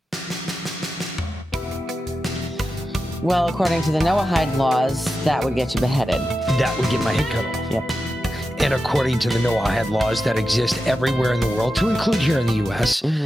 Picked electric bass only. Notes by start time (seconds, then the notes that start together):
1.54 E1
2.07 E1
2.24 E1
2.60 G1
2.95 E1
3.30 B1
3.65 E1
4.00 G1
4.36 A1
4.89 A1
5.07 A1
5.42 C2
5.77 A1
6.12 E2
6.48 A1
6.83 F#1
7.18 E1
7.54 E1
7.89 E1
8.25 E1
8.60 E1
8.95 E1
9.30 B1
9.66 G1
10.01 A1
10.36 A1
10.71 A1
11.07 A1
11.42 A1
11.77 A1
12.13 E2
12.48 A1
12.83 B1